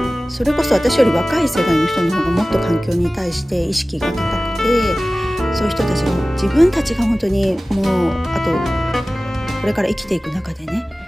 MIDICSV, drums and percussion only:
0, 0, Header, 1, 2, 480
1, 0, Start_track
1, 0, Tempo, 410678
1, 1010, Time_signature, 4, 2, 24, 8
1, 11392, End_track
2, 0, Start_track
2, 0, Title_t, "Drums"
2, 44, Note_on_c, 9, 46, 36
2, 161, Note_off_c, 9, 46, 0
2, 525, Note_on_c, 9, 42, 49
2, 642, Note_off_c, 9, 42, 0
2, 691, Note_on_c, 9, 38, 25
2, 807, Note_off_c, 9, 38, 0
2, 844, Note_on_c, 9, 46, 31
2, 851, Note_on_c, 9, 38, 35
2, 961, Note_off_c, 9, 46, 0
2, 968, Note_off_c, 9, 38, 0
2, 1007, Note_on_c, 9, 46, 44
2, 1124, Note_off_c, 9, 46, 0
2, 1488, Note_on_c, 9, 42, 49
2, 1605, Note_off_c, 9, 42, 0
2, 1810, Note_on_c, 9, 46, 36
2, 1816, Note_on_c, 9, 38, 51
2, 1927, Note_off_c, 9, 46, 0
2, 1932, Note_off_c, 9, 38, 0
2, 1965, Note_on_c, 9, 46, 40
2, 2082, Note_off_c, 9, 46, 0
2, 2292, Note_on_c, 9, 38, 32
2, 2409, Note_off_c, 9, 38, 0
2, 2448, Note_on_c, 9, 42, 47
2, 2565, Note_off_c, 9, 42, 0
2, 2767, Note_on_c, 9, 51, 51
2, 2773, Note_on_c, 9, 38, 68
2, 2884, Note_off_c, 9, 51, 0
2, 2890, Note_off_c, 9, 38, 0
2, 3405, Note_on_c, 9, 42, 52
2, 3522, Note_off_c, 9, 42, 0
2, 3725, Note_on_c, 9, 46, 38
2, 3842, Note_off_c, 9, 46, 0
2, 3883, Note_on_c, 9, 46, 39
2, 4000, Note_off_c, 9, 46, 0
2, 4361, Note_on_c, 9, 42, 47
2, 4478, Note_off_c, 9, 42, 0
2, 4677, Note_on_c, 9, 46, 32
2, 4794, Note_off_c, 9, 46, 0
2, 4841, Note_on_c, 9, 46, 39
2, 4958, Note_off_c, 9, 46, 0
2, 5321, Note_on_c, 9, 42, 45
2, 5437, Note_off_c, 9, 42, 0
2, 5639, Note_on_c, 9, 46, 39
2, 5647, Note_on_c, 9, 36, 58
2, 5756, Note_off_c, 9, 46, 0
2, 5764, Note_off_c, 9, 36, 0
2, 5801, Note_on_c, 9, 46, 38
2, 5807, Note_on_c, 9, 38, 35
2, 5918, Note_off_c, 9, 46, 0
2, 5924, Note_off_c, 9, 38, 0
2, 6128, Note_on_c, 9, 36, 44
2, 6245, Note_off_c, 9, 36, 0
2, 6280, Note_on_c, 9, 42, 50
2, 6396, Note_off_c, 9, 42, 0
2, 6763, Note_on_c, 9, 46, 42
2, 6769, Note_on_c, 9, 38, 35
2, 6880, Note_off_c, 9, 46, 0
2, 6886, Note_off_c, 9, 38, 0
2, 7083, Note_on_c, 9, 51, 58
2, 7089, Note_on_c, 9, 38, 63
2, 7200, Note_off_c, 9, 51, 0
2, 7206, Note_off_c, 9, 38, 0
2, 7565, Note_on_c, 9, 46, 35
2, 7682, Note_off_c, 9, 46, 0
2, 7725, Note_on_c, 9, 46, 37
2, 7842, Note_off_c, 9, 46, 0
2, 8201, Note_on_c, 9, 42, 47
2, 8317, Note_off_c, 9, 42, 0
2, 8521, Note_on_c, 9, 46, 31
2, 8638, Note_off_c, 9, 46, 0
2, 8684, Note_on_c, 9, 51, 55
2, 8801, Note_off_c, 9, 51, 0
2, 8845, Note_on_c, 9, 38, 29
2, 8962, Note_off_c, 9, 38, 0
2, 9005, Note_on_c, 9, 38, 39
2, 9122, Note_off_c, 9, 38, 0
2, 9158, Note_on_c, 9, 44, 54
2, 9158, Note_on_c, 9, 51, 65
2, 9164, Note_on_c, 9, 38, 35
2, 9275, Note_off_c, 9, 44, 0
2, 9275, Note_off_c, 9, 51, 0
2, 9281, Note_off_c, 9, 38, 0
2, 9485, Note_on_c, 9, 36, 47
2, 9602, Note_off_c, 9, 36, 0
2, 9635, Note_on_c, 9, 51, 52
2, 9751, Note_off_c, 9, 51, 0
2, 10119, Note_on_c, 9, 44, 45
2, 10119, Note_on_c, 9, 51, 65
2, 10236, Note_off_c, 9, 44, 0
2, 10236, Note_off_c, 9, 51, 0
2, 10445, Note_on_c, 9, 51, 37
2, 10450, Note_on_c, 9, 38, 40
2, 10561, Note_off_c, 9, 51, 0
2, 10567, Note_off_c, 9, 38, 0
2, 10602, Note_on_c, 9, 51, 56
2, 10719, Note_off_c, 9, 51, 0
2, 10920, Note_on_c, 9, 51, 36
2, 10928, Note_on_c, 9, 36, 41
2, 11037, Note_off_c, 9, 51, 0
2, 11045, Note_off_c, 9, 36, 0
2, 11082, Note_on_c, 9, 44, 55
2, 11082, Note_on_c, 9, 51, 74
2, 11088, Note_on_c, 9, 38, 38
2, 11199, Note_off_c, 9, 44, 0
2, 11199, Note_off_c, 9, 51, 0
2, 11204, Note_off_c, 9, 38, 0
2, 11392, End_track
0, 0, End_of_file